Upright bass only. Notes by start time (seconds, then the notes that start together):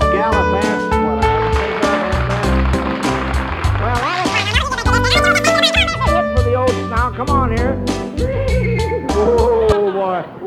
0.01 D2
0.32 E2
0.77 muted upright bass stroke
0.92 D2
1.22 A1
1.53 D3
1.84 D2
2.12 B1
2.44 C2
2.74 D2
3.03 C2
3.49 E2
3.64 G1
3.95 C3
4.26 G2
4.55 F#1
4.86 G1
5.16 A1
5.76 G1
5.92 B1
6.07 D2
6.37 G2
6.67 F#2
6.97 D#1
7.28 E1
7.57 F#1
8.17 E1
8.32 G1
8.48 B1
8.78 E2
9.09 D2
9.38 C#2
9.69 D2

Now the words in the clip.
A gallop, that's what I was thinking of, and, uh, well. Hit for the oats now. Come on here. Whoa, boy.